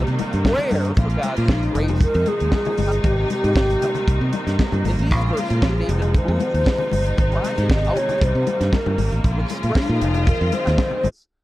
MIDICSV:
0, 0, Header, 1, 6, 480
1, 0, Start_track
1, 0, Tempo, 517241
1, 897, Time_signature, 4, 2, 24, 8
1, 10313, End_track
2, 0, Start_track
2, 0, Title_t, "Alto flute"
2, 0, Program_c, 0, 73
2, 0, Note_on_c, 0, 67, 111
2, 153, Note_off_c, 0, 67, 0
2, 1394, Note_on_c, 0, 63, 100
2, 1890, Note_on_c, 0, 70, 105
2, 1904, Note_off_c, 0, 63, 0
2, 2116, Note_on_c, 0, 68, 102
2, 2130, Note_off_c, 0, 70, 0
2, 2847, Note_on_c, 0, 67, 85
2, 2861, Note_off_c, 0, 68, 0
2, 3075, Note_off_c, 0, 67, 0
2, 3086, Note_on_c, 0, 67, 104
2, 3998, Note_off_c, 0, 67, 0
2, 5266, Note_on_c, 0, 68, 82
2, 5738, Note_on_c, 0, 72, 107
2, 5752, Note_off_c, 0, 68, 0
2, 6678, Note_off_c, 0, 72, 0
2, 6683, Note_on_c, 0, 72, 84
2, 7160, Note_on_c, 0, 75, 101
2, 7174, Note_off_c, 0, 72, 0
2, 7390, Note_on_c, 0, 73, 103
2, 7404, Note_off_c, 0, 75, 0
2, 7645, Note_on_c, 0, 72, 97
2, 7659, Note_off_c, 0, 73, 0
2, 8110, Note_off_c, 0, 72, 0
2, 8121, Note_on_c, 0, 70, 84
2, 8450, Note_off_c, 0, 70, 0
2, 9075, Note_on_c, 0, 63, 95
2, 9546, Note_on_c, 0, 70, 92
2, 9560, Note_off_c, 0, 63, 0
2, 9781, Note_on_c, 0, 72, 101
2, 9795, Note_off_c, 0, 70, 0
2, 10313, Note_off_c, 0, 72, 0
2, 10313, End_track
3, 0, Start_track
3, 0, Title_t, "String section"
3, 0, Program_c, 1, 48
3, 0, Note_on_c, 1, 48, 77
3, 0, Note_on_c, 1, 51, 75
3, 0, Note_on_c, 1, 55, 71
3, 0, Note_on_c, 1, 58, 65
3, 0, Note_on_c, 1, 63, 76
3, 867, Note_off_c, 1, 48, 0
3, 867, Note_off_c, 1, 63, 0
3, 882, Note_off_c, 1, 51, 0
3, 883, Note_off_c, 1, 55, 0
3, 885, Note_off_c, 1, 58, 0
3, 909, Note_on_c, 1, 65, 78
3, 910, Note_on_c, 1, 56, 67
3, 911, Note_on_c, 1, 58, 65
3, 912, Note_on_c, 1, 53, 67
3, 915, Note_on_c, 1, 49, 71
3, 1616, Note_off_c, 1, 53, 0
3, 1618, Note_off_c, 1, 65, 0
3, 1620, Note_off_c, 1, 58, 0
3, 1621, Note_off_c, 1, 49, 0
3, 1623, Note_on_c, 1, 63, 79
3, 1627, Note_on_c, 1, 53, 60
3, 1629, Note_on_c, 1, 48, 78
3, 1630, Note_on_c, 1, 51, 65
3, 2814, Note_off_c, 1, 53, 0
3, 2815, Note_off_c, 1, 51, 0
3, 2832, Note_on_c, 1, 51, 71
3, 2837, Note_on_c, 1, 55, 72
3, 3761, Note_off_c, 1, 56, 0
3, 3789, Note_on_c, 1, 58, 73
3, 4714, Note_off_c, 1, 63, 0
3, 4716, Note_off_c, 1, 48, 0
3, 4729, Note_off_c, 1, 51, 0
3, 4731, Note_off_c, 1, 55, 0
3, 4753, Note_on_c, 1, 53, 72
3, 4753, Note_on_c, 1, 56, 66
3, 4756, Note_on_c, 1, 65, 82
3, 4758, Note_on_c, 1, 49, 75
3, 5449, Note_off_c, 1, 58, 0
3, 5462, Note_off_c, 1, 65, 0
3, 5463, Note_off_c, 1, 49, 0
3, 5476, Note_on_c, 1, 48, 73
3, 5479, Note_on_c, 1, 51, 68
3, 5480, Note_on_c, 1, 63, 76
3, 6646, Note_off_c, 1, 53, 0
3, 6646, Note_off_c, 1, 56, 0
3, 6667, Note_on_c, 1, 56, 69
3, 6670, Note_on_c, 1, 55, 73
3, 7612, Note_off_c, 1, 56, 0
3, 7638, Note_on_c, 1, 58, 73
3, 8551, Note_off_c, 1, 48, 0
3, 8553, Note_off_c, 1, 51, 0
3, 8553, Note_off_c, 1, 63, 0
3, 8561, Note_off_c, 1, 55, 0
3, 8585, Note_on_c, 1, 53, 71
3, 8587, Note_on_c, 1, 49, 75
3, 8588, Note_on_c, 1, 65, 92
3, 8589, Note_on_c, 1, 56, 69
3, 9286, Note_off_c, 1, 58, 0
3, 9286, Note_on_c, 1, 51, 80
3, 9286, Note_on_c, 1, 60, 61
3, 9292, Note_off_c, 1, 49, 0
3, 10313, Note_off_c, 1, 51, 0
3, 10313, Note_off_c, 1, 53, 0
3, 10313, Note_off_c, 1, 56, 0
3, 10313, Note_off_c, 1, 60, 0
3, 10313, Note_off_c, 1, 65, 0
3, 10313, End_track
4, 0, Start_track
4, 0, Title_t, "Fingered electric bass"
4, 0, Program_c, 2, 33
4, 74, Note_on_c, 2, 48, 92
4, 153, Note_off_c, 2, 48, 0
4, 313, Note_on_c, 2, 43, 82
4, 487, Note_off_c, 2, 43, 0
4, 669, Note_on_c, 2, 43, 71
4, 843, Note_off_c, 2, 43, 0
4, 901, Note_on_c, 2, 34, 100
4, 1078, Note_off_c, 2, 34, 0
4, 1279, Note_on_c, 2, 46, 86
4, 1358, Note_off_c, 2, 46, 0
4, 1376, Note_on_c, 2, 34, 92
4, 1556, Note_off_c, 2, 34, 0
4, 1624, Note_on_c, 2, 29, 94
4, 1895, Note_off_c, 2, 29, 0
4, 1994, Note_on_c, 2, 41, 103
4, 2075, Note_off_c, 2, 41, 0
4, 2238, Note_on_c, 2, 39, 73
4, 2318, Note_off_c, 2, 39, 0
4, 2584, Note_on_c, 2, 31, 83
4, 2761, Note_off_c, 2, 31, 0
4, 2824, Note_on_c, 2, 32, 117
4, 3001, Note_off_c, 2, 32, 0
4, 3193, Note_on_c, 2, 44, 95
4, 3275, Note_off_c, 2, 44, 0
4, 3301, Note_on_c, 2, 32, 90
4, 3480, Note_off_c, 2, 32, 0
4, 3785, Note_on_c, 2, 36, 104
4, 3879, Note_off_c, 2, 36, 0
4, 3908, Note_on_c, 2, 48, 108
4, 3993, Note_off_c, 2, 48, 0
4, 4146, Note_on_c, 2, 43, 77
4, 4231, Note_off_c, 2, 43, 0
4, 4383, Note_on_c, 2, 43, 77
4, 4469, Note_off_c, 2, 43, 0
4, 4493, Note_on_c, 2, 32, 77
4, 4591, Note_off_c, 2, 32, 0
4, 4626, Note_on_c, 2, 33, 74
4, 4745, Note_off_c, 2, 33, 0
4, 4745, Note_on_c, 2, 34, 100
4, 4922, Note_off_c, 2, 34, 0
4, 5109, Note_on_c, 2, 46, 80
4, 5193, Note_off_c, 2, 46, 0
4, 5220, Note_on_c, 2, 34, 95
4, 5399, Note_off_c, 2, 34, 0
4, 5463, Note_on_c, 2, 29, 94
4, 5735, Note_off_c, 2, 29, 0
4, 5830, Note_on_c, 2, 41, 100
4, 5913, Note_off_c, 2, 41, 0
4, 6070, Note_on_c, 2, 39, 75
4, 6153, Note_off_c, 2, 39, 0
4, 6425, Note_on_c, 2, 31, 81
4, 6601, Note_off_c, 2, 31, 0
4, 6668, Note_on_c, 2, 32, 98
4, 6843, Note_off_c, 2, 32, 0
4, 7034, Note_on_c, 2, 44, 88
4, 7115, Note_off_c, 2, 44, 0
4, 7145, Note_on_c, 2, 32, 91
4, 7320, Note_off_c, 2, 32, 0
4, 7626, Note_on_c, 2, 36, 102
4, 7717, Note_off_c, 2, 36, 0
4, 7749, Note_on_c, 2, 48, 99
4, 7831, Note_off_c, 2, 48, 0
4, 7987, Note_on_c, 2, 43, 90
4, 8069, Note_off_c, 2, 43, 0
4, 8225, Note_on_c, 2, 43, 82
4, 8308, Note_off_c, 2, 43, 0
4, 8334, Note_on_c, 2, 32, 87
4, 8429, Note_off_c, 2, 32, 0
4, 8466, Note_on_c, 2, 33, 85
4, 8548, Note_off_c, 2, 33, 0
4, 8577, Note_on_c, 2, 34, 96
4, 8754, Note_off_c, 2, 34, 0
4, 8943, Note_on_c, 2, 46, 78
4, 9026, Note_off_c, 2, 46, 0
4, 9182, Note_on_c, 2, 46, 96
4, 9265, Note_off_c, 2, 46, 0
4, 9296, Note_on_c, 2, 29, 98
4, 9566, Note_off_c, 2, 29, 0
4, 9660, Note_on_c, 2, 41, 97
4, 9743, Note_off_c, 2, 41, 0
4, 9902, Note_on_c, 2, 39, 94
4, 9984, Note_off_c, 2, 39, 0
4, 10246, Note_on_c, 2, 31, 78
4, 10313, Note_off_c, 2, 31, 0
4, 10313, End_track
5, 0, Start_track
5, 0, Title_t, "Muted fingered electric bass strokes"
5, 9052, Note_on_c, 9, 29, 50
5, 9145, Note_off_c, 9, 29, 0
5, 10313, End_track
6, 0, Start_track
6, 0, Title_t, "Drums"
6, 64, Note_on_c, 9, 42, 34
6, 157, Note_off_c, 9, 42, 0
6, 174, Note_on_c, 9, 42, 57
6, 179, Note_on_c, 9, 62, 28
6, 179, Note_on_c, 9, 63, 69
6, 267, Note_off_c, 9, 42, 0
6, 272, Note_off_c, 9, 62, 0
6, 272, Note_off_c, 9, 63, 0
6, 305, Note_on_c, 9, 42, 42
6, 397, Note_off_c, 9, 42, 0
6, 417, Note_on_c, 9, 36, 91
6, 417, Note_on_c, 9, 62, 38
6, 417, Note_on_c, 9, 63, 74
6, 424, Note_on_c, 9, 38, 93
6, 509, Note_off_c, 9, 36, 0
6, 510, Note_off_c, 9, 62, 0
6, 510, Note_off_c, 9, 63, 0
6, 516, Note_off_c, 9, 38, 0
6, 534, Note_on_c, 9, 64, 76
6, 626, Note_off_c, 9, 64, 0
6, 657, Note_on_c, 9, 62, 32
6, 657, Note_on_c, 9, 63, 69
6, 659, Note_on_c, 9, 46, 61
6, 750, Note_off_c, 9, 62, 0
6, 750, Note_off_c, 9, 63, 0
6, 752, Note_off_c, 9, 46, 0
6, 786, Note_on_c, 9, 42, 47
6, 879, Note_off_c, 9, 42, 0
6, 898, Note_on_c, 9, 42, 66
6, 900, Note_on_c, 9, 36, 102
6, 910, Note_on_c, 9, 62, 39
6, 991, Note_off_c, 9, 42, 0
6, 993, Note_off_c, 9, 36, 0
6, 1003, Note_off_c, 9, 62, 0
6, 1017, Note_on_c, 9, 42, 35
6, 1110, Note_off_c, 9, 42, 0
6, 1141, Note_on_c, 9, 42, 67
6, 1148, Note_on_c, 9, 63, 54
6, 1234, Note_off_c, 9, 42, 0
6, 1241, Note_off_c, 9, 63, 0
6, 1268, Note_on_c, 9, 42, 42
6, 1360, Note_off_c, 9, 42, 0
6, 1377, Note_on_c, 9, 36, 110
6, 1380, Note_on_c, 9, 62, 41
6, 1385, Note_on_c, 9, 38, 111
6, 1470, Note_off_c, 9, 36, 0
6, 1472, Note_off_c, 9, 62, 0
6, 1478, Note_off_c, 9, 38, 0
6, 1511, Note_on_c, 9, 42, 34
6, 1604, Note_off_c, 9, 42, 0
6, 1625, Note_on_c, 9, 42, 59
6, 1626, Note_on_c, 9, 64, 61
6, 1718, Note_off_c, 9, 42, 0
6, 1718, Note_off_c, 9, 64, 0
6, 1746, Note_on_c, 9, 42, 42
6, 1755, Note_on_c, 9, 64, 67
6, 1839, Note_off_c, 9, 42, 0
6, 1848, Note_off_c, 9, 64, 0
6, 1861, Note_on_c, 9, 36, 115
6, 1867, Note_on_c, 9, 42, 78
6, 1868, Note_on_c, 9, 62, 30
6, 1954, Note_off_c, 9, 36, 0
6, 1960, Note_off_c, 9, 42, 0
6, 1960, Note_off_c, 9, 62, 0
6, 1989, Note_on_c, 9, 42, 35
6, 2081, Note_off_c, 9, 42, 0
6, 2096, Note_on_c, 9, 42, 60
6, 2107, Note_on_c, 9, 63, 66
6, 2189, Note_off_c, 9, 42, 0
6, 2200, Note_off_c, 9, 63, 0
6, 2230, Note_on_c, 9, 42, 46
6, 2323, Note_off_c, 9, 42, 0
6, 2336, Note_on_c, 9, 38, 91
6, 2337, Note_on_c, 9, 36, 91
6, 2344, Note_on_c, 9, 62, 33
6, 2344, Note_on_c, 9, 63, 82
6, 2429, Note_off_c, 9, 38, 0
6, 2430, Note_off_c, 9, 36, 0
6, 2437, Note_off_c, 9, 62, 0
6, 2437, Note_off_c, 9, 63, 0
6, 2459, Note_on_c, 9, 42, 33
6, 2471, Note_on_c, 9, 64, 85
6, 2552, Note_off_c, 9, 42, 0
6, 2564, Note_off_c, 9, 64, 0
6, 2575, Note_on_c, 9, 46, 62
6, 2583, Note_on_c, 9, 62, 34
6, 2583, Note_on_c, 9, 63, 67
6, 2668, Note_off_c, 9, 46, 0
6, 2676, Note_off_c, 9, 62, 0
6, 2676, Note_off_c, 9, 63, 0
6, 2708, Note_on_c, 9, 42, 44
6, 2800, Note_off_c, 9, 42, 0
6, 2819, Note_on_c, 9, 42, 67
6, 2821, Note_on_c, 9, 36, 104
6, 2829, Note_on_c, 9, 62, 38
6, 2912, Note_off_c, 9, 42, 0
6, 2914, Note_off_c, 9, 36, 0
6, 2922, Note_off_c, 9, 62, 0
6, 3063, Note_on_c, 9, 42, 64
6, 3067, Note_on_c, 9, 62, 33
6, 3067, Note_on_c, 9, 63, 44
6, 3156, Note_off_c, 9, 42, 0
6, 3159, Note_off_c, 9, 62, 0
6, 3159, Note_off_c, 9, 63, 0
6, 3192, Note_on_c, 9, 42, 45
6, 3285, Note_off_c, 9, 42, 0
6, 3300, Note_on_c, 9, 36, 111
6, 3306, Note_on_c, 9, 62, 37
6, 3309, Note_on_c, 9, 38, 114
6, 3393, Note_off_c, 9, 36, 0
6, 3399, Note_off_c, 9, 62, 0
6, 3402, Note_off_c, 9, 38, 0
6, 3435, Note_on_c, 9, 42, 32
6, 3528, Note_off_c, 9, 42, 0
6, 3545, Note_on_c, 9, 42, 61
6, 3548, Note_on_c, 9, 62, 30
6, 3548, Note_on_c, 9, 64, 65
6, 3638, Note_off_c, 9, 42, 0
6, 3640, Note_off_c, 9, 62, 0
6, 3640, Note_off_c, 9, 64, 0
6, 3663, Note_on_c, 9, 64, 72
6, 3668, Note_on_c, 9, 42, 43
6, 3755, Note_off_c, 9, 64, 0
6, 3761, Note_off_c, 9, 42, 0
6, 3783, Note_on_c, 9, 36, 124
6, 3787, Note_on_c, 9, 42, 80
6, 3875, Note_off_c, 9, 36, 0
6, 3879, Note_off_c, 9, 42, 0
6, 4016, Note_on_c, 9, 42, 58
6, 4021, Note_on_c, 9, 62, 31
6, 4021, Note_on_c, 9, 63, 63
6, 4108, Note_off_c, 9, 42, 0
6, 4113, Note_off_c, 9, 62, 0
6, 4113, Note_off_c, 9, 63, 0
6, 4151, Note_on_c, 9, 42, 44
6, 4157, Note_on_c, 9, 38, 31
6, 4244, Note_off_c, 9, 42, 0
6, 4250, Note_off_c, 9, 38, 0
6, 4261, Note_on_c, 9, 36, 100
6, 4265, Note_on_c, 9, 38, 98
6, 4269, Note_on_c, 9, 62, 39
6, 4269, Note_on_c, 9, 63, 83
6, 4354, Note_off_c, 9, 36, 0
6, 4358, Note_off_c, 9, 38, 0
6, 4362, Note_off_c, 9, 62, 0
6, 4362, Note_off_c, 9, 63, 0
6, 4381, Note_on_c, 9, 64, 76
6, 4391, Note_on_c, 9, 42, 32
6, 4474, Note_off_c, 9, 64, 0
6, 4484, Note_off_c, 9, 42, 0
6, 4501, Note_on_c, 9, 46, 60
6, 4503, Note_on_c, 9, 62, 35
6, 4503, Note_on_c, 9, 63, 75
6, 4594, Note_off_c, 9, 46, 0
6, 4596, Note_off_c, 9, 62, 0
6, 4596, Note_off_c, 9, 63, 0
6, 4630, Note_on_c, 9, 42, 48
6, 4722, Note_off_c, 9, 42, 0
6, 4742, Note_on_c, 9, 42, 61
6, 4743, Note_on_c, 9, 36, 95
6, 4835, Note_off_c, 9, 36, 0
6, 4835, Note_off_c, 9, 42, 0
6, 4984, Note_on_c, 9, 42, 69
6, 4989, Note_on_c, 9, 63, 43
6, 5076, Note_off_c, 9, 42, 0
6, 5081, Note_off_c, 9, 63, 0
6, 5105, Note_on_c, 9, 42, 44
6, 5198, Note_off_c, 9, 42, 0
6, 5217, Note_on_c, 9, 36, 114
6, 5223, Note_on_c, 9, 38, 109
6, 5224, Note_on_c, 9, 62, 39
6, 5310, Note_off_c, 9, 36, 0
6, 5316, Note_off_c, 9, 38, 0
6, 5317, Note_off_c, 9, 62, 0
6, 5465, Note_on_c, 9, 42, 60
6, 5471, Note_on_c, 9, 64, 57
6, 5557, Note_off_c, 9, 42, 0
6, 5564, Note_off_c, 9, 64, 0
6, 5586, Note_on_c, 9, 42, 46
6, 5586, Note_on_c, 9, 64, 73
6, 5679, Note_off_c, 9, 42, 0
6, 5679, Note_off_c, 9, 64, 0
6, 5701, Note_on_c, 9, 62, 30
6, 5703, Note_on_c, 9, 36, 115
6, 5707, Note_on_c, 9, 42, 66
6, 5794, Note_off_c, 9, 62, 0
6, 5795, Note_off_c, 9, 36, 0
6, 5800, Note_off_c, 9, 42, 0
6, 5937, Note_on_c, 9, 62, 30
6, 5937, Note_on_c, 9, 63, 67
6, 5943, Note_on_c, 9, 42, 55
6, 6030, Note_off_c, 9, 62, 0
6, 6030, Note_off_c, 9, 63, 0
6, 6036, Note_off_c, 9, 42, 0
6, 6074, Note_on_c, 9, 42, 46
6, 6167, Note_off_c, 9, 42, 0
6, 6183, Note_on_c, 9, 36, 97
6, 6186, Note_on_c, 9, 63, 78
6, 6190, Note_on_c, 9, 38, 97
6, 6276, Note_off_c, 9, 36, 0
6, 6279, Note_off_c, 9, 63, 0
6, 6283, Note_off_c, 9, 38, 0
6, 6296, Note_on_c, 9, 64, 71
6, 6389, Note_off_c, 9, 64, 0
6, 6417, Note_on_c, 9, 62, 37
6, 6417, Note_on_c, 9, 63, 73
6, 6429, Note_on_c, 9, 46, 62
6, 6510, Note_off_c, 9, 62, 0
6, 6510, Note_off_c, 9, 63, 0
6, 6522, Note_off_c, 9, 46, 0
6, 6554, Note_on_c, 9, 42, 43
6, 6647, Note_off_c, 9, 42, 0
6, 6658, Note_on_c, 9, 62, 37
6, 6664, Note_on_c, 9, 42, 59
6, 6666, Note_on_c, 9, 36, 101
6, 6751, Note_off_c, 9, 62, 0
6, 6757, Note_off_c, 9, 42, 0
6, 6758, Note_off_c, 9, 36, 0
6, 6791, Note_on_c, 9, 42, 32
6, 6884, Note_off_c, 9, 42, 0
6, 6903, Note_on_c, 9, 62, 30
6, 6903, Note_on_c, 9, 63, 47
6, 6909, Note_on_c, 9, 42, 69
6, 6996, Note_off_c, 9, 62, 0
6, 6996, Note_off_c, 9, 63, 0
6, 7002, Note_off_c, 9, 42, 0
6, 7032, Note_on_c, 9, 42, 41
6, 7124, Note_off_c, 9, 42, 0
6, 7142, Note_on_c, 9, 36, 118
6, 7142, Note_on_c, 9, 62, 38
6, 7155, Note_on_c, 9, 38, 115
6, 7235, Note_off_c, 9, 36, 0
6, 7235, Note_off_c, 9, 62, 0
6, 7248, Note_off_c, 9, 38, 0
6, 7281, Note_on_c, 9, 42, 38
6, 7374, Note_off_c, 9, 42, 0
6, 7385, Note_on_c, 9, 62, 28
6, 7385, Note_on_c, 9, 64, 63
6, 7392, Note_on_c, 9, 42, 54
6, 7477, Note_off_c, 9, 62, 0
6, 7477, Note_off_c, 9, 64, 0
6, 7485, Note_off_c, 9, 42, 0
6, 7507, Note_on_c, 9, 64, 74
6, 7511, Note_on_c, 9, 42, 41
6, 7599, Note_off_c, 9, 64, 0
6, 7603, Note_off_c, 9, 42, 0
6, 7622, Note_on_c, 9, 62, 32
6, 7623, Note_on_c, 9, 36, 123
6, 7630, Note_on_c, 9, 42, 72
6, 7715, Note_off_c, 9, 62, 0
6, 7716, Note_off_c, 9, 36, 0
6, 7723, Note_off_c, 9, 42, 0
6, 7858, Note_on_c, 9, 42, 53
6, 7862, Note_on_c, 9, 62, 28
6, 7862, Note_on_c, 9, 63, 65
6, 7951, Note_off_c, 9, 42, 0
6, 7954, Note_off_c, 9, 62, 0
6, 7954, Note_off_c, 9, 63, 0
6, 7989, Note_on_c, 9, 42, 44
6, 7995, Note_on_c, 9, 38, 31
6, 8082, Note_off_c, 9, 42, 0
6, 8088, Note_off_c, 9, 38, 0
6, 8098, Note_on_c, 9, 36, 100
6, 8103, Note_on_c, 9, 38, 90
6, 8105, Note_on_c, 9, 62, 39
6, 8105, Note_on_c, 9, 63, 81
6, 8191, Note_off_c, 9, 36, 0
6, 8196, Note_off_c, 9, 38, 0
6, 8198, Note_off_c, 9, 62, 0
6, 8198, Note_off_c, 9, 63, 0
6, 8223, Note_on_c, 9, 64, 79
6, 8316, Note_off_c, 9, 64, 0
6, 8336, Note_on_c, 9, 62, 37
6, 8336, Note_on_c, 9, 63, 71
6, 8340, Note_on_c, 9, 46, 66
6, 8429, Note_off_c, 9, 62, 0
6, 8429, Note_off_c, 9, 63, 0
6, 8432, Note_off_c, 9, 46, 0
6, 8466, Note_on_c, 9, 42, 41
6, 8559, Note_off_c, 9, 42, 0
6, 8576, Note_on_c, 9, 42, 66
6, 8577, Note_on_c, 9, 36, 96
6, 8669, Note_off_c, 9, 42, 0
6, 8670, Note_off_c, 9, 36, 0
6, 8812, Note_on_c, 9, 42, 69
6, 8819, Note_on_c, 9, 62, 32
6, 8819, Note_on_c, 9, 63, 51
6, 8905, Note_off_c, 9, 42, 0
6, 8911, Note_off_c, 9, 62, 0
6, 8911, Note_off_c, 9, 63, 0
6, 8936, Note_on_c, 9, 42, 46
6, 9029, Note_off_c, 9, 42, 0
6, 9050, Note_on_c, 9, 36, 112
6, 9053, Note_on_c, 9, 62, 37
6, 9060, Note_on_c, 9, 38, 109
6, 9143, Note_off_c, 9, 36, 0
6, 9146, Note_off_c, 9, 62, 0
6, 9153, Note_off_c, 9, 38, 0
6, 9293, Note_on_c, 9, 42, 62
6, 9296, Note_on_c, 9, 64, 66
6, 9386, Note_off_c, 9, 42, 0
6, 9389, Note_off_c, 9, 64, 0
6, 9413, Note_on_c, 9, 64, 72
6, 9416, Note_on_c, 9, 42, 43
6, 9505, Note_off_c, 9, 64, 0
6, 9508, Note_off_c, 9, 42, 0
6, 9523, Note_on_c, 9, 62, 31
6, 9530, Note_on_c, 9, 36, 117
6, 9538, Note_on_c, 9, 42, 76
6, 9616, Note_off_c, 9, 62, 0
6, 9623, Note_off_c, 9, 36, 0
6, 9631, Note_off_c, 9, 42, 0
6, 9763, Note_on_c, 9, 42, 60
6, 9768, Note_on_c, 9, 63, 68
6, 9856, Note_off_c, 9, 42, 0
6, 9860, Note_off_c, 9, 63, 0
6, 9900, Note_on_c, 9, 42, 42
6, 9907, Note_on_c, 9, 38, 31
6, 9993, Note_off_c, 9, 42, 0
6, 9999, Note_off_c, 9, 38, 0
6, 10006, Note_on_c, 9, 36, 100
6, 10006, Note_on_c, 9, 62, 40
6, 10006, Note_on_c, 9, 63, 80
6, 10008, Note_on_c, 9, 38, 100
6, 10098, Note_off_c, 9, 62, 0
6, 10098, Note_off_c, 9, 63, 0
6, 10099, Note_off_c, 9, 36, 0
6, 10101, Note_off_c, 9, 38, 0
6, 10125, Note_on_c, 9, 64, 74
6, 10218, Note_off_c, 9, 64, 0
6, 10241, Note_on_c, 9, 62, 35
6, 10241, Note_on_c, 9, 63, 80
6, 10249, Note_on_c, 9, 46, 64
6, 10313, Note_off_c, 9, 46, 0
6, 10313, Note_off_c, 9, 62, 0
6, 10313, Note_off_c, 9, 63, 0
6, 10313, End_track
0, 0, End_of_file